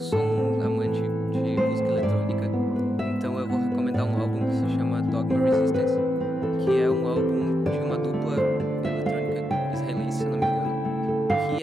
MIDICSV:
0, 0, Header, 1, 2, 480
1, 0, Start_track
1, 0, Key_signature, 0, "minor"
1, 0, Tempo, 961538
1, 63, Time_signature, 4, 2, 24, 8
1, 1500, Tempo, 930233
1, 2460, Tempo, 900901
1, 3420, Tempo, 967742
1, 4380, Tempo, 896861
1, 5976, End_track
2, 0, Start_track
2, 0, Title_t, "Nylon-string guitar"
2, 0, Program_c, 0, 24
2, 0, Note_on_c, 0, 59, 32
2, 61, Note_on_c, 0, 69, 76
2, 65, Note_off_c, 0, 59, 0
2, 66, Note_on_c, 0, 45, 56
2, 187, Note_on_c, 0, 60, 40
2, 317, Note_on_c, 0, 57, 44
2, 427, Note_on_c, 0, 52, 38
2, 665, Note_off_c, 0, 60, 0
2, 671, Note_on_c, 0, 60, 44
2, 763, Note_off_c, 0, 69, 0
2, 781, Note_off_c, 0, 57, 0
2, 785, Note_off_c, 0, 52, 0
2, 785, Note_on_c, 0, 72, 79
2, 787, Note_on_c, 0, 57, 46
2, 902, Note_on_c, 0, 52, 39
2, 977, Note_off_c, 0, 72, 0
2, 986, Note_on_c, 0, 76, 55
2, 1001, Note_off_c, 0, 45, 0
2, 1013, Note_on_c, 0, 74, 74
2, 1016, Note_off_c, 0, 52, 0
2, 1018, Note_on_c, 0, 44, 51
2, 1021, Note_off_c, 0, 76, 0
2, 1022, Note_off_c, 0, 57, 0
2, 1022, Note_off_c, 0, 60, 0
2, 1141, Note_on_c, 0, 64, 42
2, 1265, Note_on_c, 0, 59, 46
2, 1377, Note_on_c, 0, 71, 43
2, 1478, Note_off_c, 0, 74, 0
2, 1491, Note_off_c, 0, 64, 0
2, 1493, Note_on_c, 0, 76, 81
2, 1623, Note_on_c, 0, 64, 38
2, 1746, Note_off_c, 0, 59, 0
2, 1753, Note_on_c, 0, 59, 40
2, 1861, Note_off_c, 0, 71, 0
2, 1867, Note_on_c, 0, 71, 47
2, 1963, Note_off_c, 0, 76, 0
2, 1965, Note_off_c, 0, 44, 0
2, 1981, Note_off_c, 0, 71, 0
2, 1983, Note_on_c, 0, 74, 78
2, 1985, Note_off_c, 0, 59, 0
2, 1986, Note_off_c, 0, 64, 0
2, 1987, Note_on_c, 0, 45, 58
2, 2102, Note_on_c, 0, 64, 43
2, 2224, Note_on_c, 0, 60, 46
2, 2335, Note_on_c, 0, 52, 43
2, 2569, Note_off_c, 0, 64, 0
2, 2575, Note_on_c, 0, 64, 40
2, 2676, Note_off_c, 0, 74, 0
2, 2686, Note_off_c, 0, 60, 0
2, 2692, Note_on_c, 0, 60, 47
2, 2693, Note_on_c, 0, 72, 75
2, 2801, Note_off_c, 0, 52, 0
2, 2807, Note_on_c, 0, 52, 43
2, 2808, Note_off_c, 0, 72, 0
2, 2810, Note_on_c, 0, 69, 66
2, 2914, Note_off_c, 0, 45, 0
2, 2921, Note_off_c, 0, 60, 0
2, 2925, Note_off_c, 0, 69, 0
2, 2926, Note_on_c, 0, 60, 37
2, 2927, Note_on_c, 0, 71, 70
2, 3044, Note_off_c, 0, 64, 0
2, 3050, Note_on_c, 0, 64, 42
2, 3167, Note_off_c, 0, 60, 0
2, 3174, Note_on_c, 0, 60, 44
2, 3278, Note_off_c, 0, 71, 0
2, 3280, Note_off_c, 0, 52, 0
2, 3287, Note_on_c, 0, 52, 43
2, 3293, Note_on_c, 0, 69, 64
2, 3418, Note_off_c, 0, 69, 0
2, 3421, Note_on_c, 0, 67, 76
2, 3528, Note_off_c, 0, 64, 0
2, 3534, Note_on_c, 0, 64, 41
2, 3539, Note_off_c, 0, 67, 0
2, 3539, Note_on_c, 0, 71, 60
2, 3659, Note_off_c, 0, 60, 0
2, 3663, Note_off_c, 0, 71, 0
2, 3664, Note_on_c, 0, 60, 42
2, 3665, Note_on_c, 0, 69, 66
2, 3783, Note_off_c, 0, 52, 0
2, 3789, Note_on_c, 0, 52, 42
2, 3903, Note_off_c, 0, 69, 0
2, 3910, Note_off_c, 0, 64, 0
2, 3911, Note_off_c, 0, 60, 0
2, 3912, Note_off_c, 0, 52, 0
2, 3912, Note_on_c, 0, 74, 88
2, 3913, Note_on_c, 0, 50, 56
2, 4029, Note_on_c, 0, 65, 43
2, 4148, Note_on_c, 0, 57, 45
2, 4251, Note_off_c, 0, 74, 0
2, 4261, Note_on_c, 0, 69, 44
2, 4266, Note_on_c, 0, 72, 70
2, 4376, Note_off_c, 0, 72, 0
2, 4378, Note_on_c, 0, 74, 77
2, 4502, Note_off_c, 0, 65, 0
2, 4502, Note_off_c, 0, 74, 0
2, 4508, Note_on_c, 0, 65, 47
2, 4510, Note_on_c, 0, 76, 77
2, 4616, Note_off_c, 0, 57, 0
2, 4622, Note_on_c, 0, 57, 49
2, 4623, Note_off_c, 0, 76, 0
2, 4625, Note_on_c, 0, 77, 82
2, 4738, Note_off_c, 0, 69, 0
2, 4744, Note_on_c, 0, 69, 44
2, 4846, Note_off_c, 0, 50, 0
2, 4856, Note_off_c, 0, 77, 0
2, 4864, Note_on_c, 0, 79, 83
2, 4865, Note_off_c, 0, 57, 0
2, 4866, Note_off_c, 0, 69, 0
2, 4867, Note_on_c, 0, 49, 56
2, 4869, Note_off_c, 0, 65, 0
2, 4985, Note_on_c, 0, 64, 46
2, 5109, Note_on_c, 0, 57, 49
2, 5236, Note_on_c, 0, 69, 49
2, 5327, Note_off_c, 0, 79, 0
2, 5352, Note_on_c, 0, 79, 87
2, 5467, Note_off_c, 0, 64, 0
2, 5474, Note_on_c, 0, 64, 45
2, 5576, Note_off_c, 0, 57, 0
2, 5582, Note_on_c, 0, 57, 43
2, 5700, Note_off_c, 0, 69, 0
2, 5707, Note_on_c, 0, 69, 48
2, 5802, Note_off_c, 0, 49, 0
2, 5806, Note_off_c, 0, 79, 0
2, 5822, Note_off_c, 0, 57, 0
2, 5822, Note_on_c, 0, 77, 97
2, 5824, Note_off_c, 0, 69, 0
2, 5825, Note_off_c, 0, 64, 0
2, 5827, Note_on_c, 0, 50, 68
2, 5939, Note_on_c, 0, 62, 52
2, 5976, Note_off_c, 0, 50, 0
2, 5976, Note_off_c, 0, 62, 0
2, 5976, Note_off_c, 0, 77, 0
2, 5976, End_track
0, 0, End_of_file